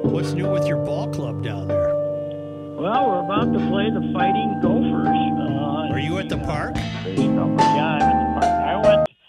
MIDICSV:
0, 0, Header, 1, 4, 480
1, 0, Start_track
1, 0, Key_signature, -2, "minor"
1, 0, Tempo, 837989
1, 22, Time_signature, 4, 2, 24, 8
1, 5188, End_track
2, 0, Start_track
2, 0, Title_t, "Felt piano"
2, 0, Program_c, 0, 0
2, 0, Control_c, 0, 64, 127
2, 0, Note_on_c, 0, 70, 57
2, 22, Note_on_c, 0, 43, 38
2, 22, Note_on_c, 0, 50, 31
2, 27, Note_on_c, 0, 69, 38
2, 29, Control_c, 0, 64, 0
2, 113, Control_c, 0, 64, 127
2, 233, Note_off_c, 0, 70, 0
2, 251, Note_on_c, 0, 74, 59
2, 339, Note_off_c, 0, 43, 0
2, 339, Note_off_c, 0, 50, 0
2, 342, Note_off_c, 0, 69, 0
2, 962, Note_off_c, 0, 74, 0
2, 970, Note_on_c, 0, 74, 67
2, 1685, Note_on_c, 0, 79, 67
2, 1710, Note_off_c, 0, 74, 0
2, 1925, Note_on_c, 0, 43, 38
2, 1927, Note_on_c, 0, 51, 35
2, 1931, Note_on_c, 0, 58, 36
2, 1938, Control_c, 0, 64, 0
2, 2034, Control_c, 0, 64, 127
2, 2396, Note_off_c, 0, 79, 0
2, 2404, Note_on_c, 0, 79, 66
2, 2626, Note_off_c, 0, 43, 0
2, 2627, Note_off_c, 0, 51, 0
2, 2629, Note_off_c, 0, 58, 0
2, 2652, Note_on_c, 0, 43, 35
2, 2655, Note_on_c, 0, 51, 33
2, 2657, Note_on_c, 0, 58, 36
2, 2868, Note_off_c, 0, 79, 0
2, 2872, Note_off_c, 0, 43, 0
2, 2873, Note_off_c, 0, 51, 0
2, 2874, Note_off_c, 0, 58, 0
2, 2899, Note_on_c, 0, 79, 62
2, 3604, Note_off_c, 0, 79, 0
2, 3874, Control_c, 0, 64, 0
2, 3960, Control_c, 0, 64, 127
2, 4105, Note_on_c, 0, 51, 44
2, 4111, Note_on_c, 0, 57, 41
2, 4113, Note_on_c, 0, 60, 49
2, 4346, Note_on_c, 0, 81, 75
2, 4423, Note_off_c, 0, 51, 0
2, 4426, Note_off_c, 0, 57, 0
2, 4427, Note_off_c, 0, 60, 0
2, 4585, Note_on_c, 0, 79, 76
2, 4591, Note_off_c, 0, 81, 0
2, 4822, Note_on_c, 0, 77, 79
2, 4831, Note_off_c, 0, 79, 0
2, 4876, Note_off_c, 0, 77, 0
2, 5060, Note_on_c, 0, 75, 85
2, 5188, Note_off_c, 0, 75, 0
2, 5188, End_track
3, 0, Start_track
3, 0, Title_t, "Picked electric bass"
3, 0, Program_c, 1, 34
3, 3868, Note_on_c, 1, 33, 84
3, 4203, Note_off_c, 1, 33, 0
3, 4226, Note_on_c, 1, 33, 74
3, 4561, Note_off_c, 1, 33, 0
3, 4587, Note_on_c, 1, 39, 72
3, 5040, Note_off_c, 1, 39, 0
3, 5061, Note_on_c, 1, 39, 75
3, 5188, Note_off_c, 1, 39, 0
3, 5188, End_track
4, 0, Start_track
4, 0, Title_t, "Drums"
4, 2891, Note_on_c, 9, 48, 44
4, 2949, Note_off_c, 9, 48, 0
4, 3137, Note_on_c, 9, 47, 51
4, 3194, Note_off_c, 9, 47, 0
4, 3382, Note_on_c, 9, 45, 52
4, 3439, Note_off_c, 9, 45, 0
4, 3502, Note_on_c, 9, 45, 53
4, 3559, Note_off_c, 9, 45, 0
4, 3626, Note_on_c, 9, 43, 70
4, 3683, Note_off_c, 9, 43, 0
4, 3747, Note_on_c, 9, 43, 68
4, 3804, Note_off_c, 9, 43, 0
4, 3868, Note_on_c, 9, 36, 92
4, 3870, Note_on_c, 9, 49, 72
4, 3925, Note_off_c, 9, 36, 0
4, 3927, Note_off_c, 9, 49, 0
4, 4106, Note_on_c, 9, 42, 64
4, 4163, Note_off_c, 9, 42, 0
4, 4344, Note_on_c, 9, 42, 77
4, 4353, Note_on_c, 9, 38, 91
4, 4401, Note_off_c, 9, 42, 0
4, 4410, Note_off_c, 9, 38, 0
4, 4583, Note_on_c, 9, 42, 45
4, 4640, Note_off_c, 9, 42, 0
4, 4822, Note_on_c, 9, 42, 81
4, 4879, Note_off_c, 9, 42, 0
4, 5062, Note_on_c, 9, 36, 70
4, 5064, Note_on_c, 9, 42, 67
4, 5119, Note_off_c, 9, 36, 0
4, 5121, Note_off_c, 9, 42, 0
4, 5188, End_track
0, 0, End_of_file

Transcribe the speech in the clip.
What's new with your ball club down there? Well, we're about to play the Fighting Gophers. Uh, Are you at the uh, park? exhibition over. Yeah, I'm at the park. I went.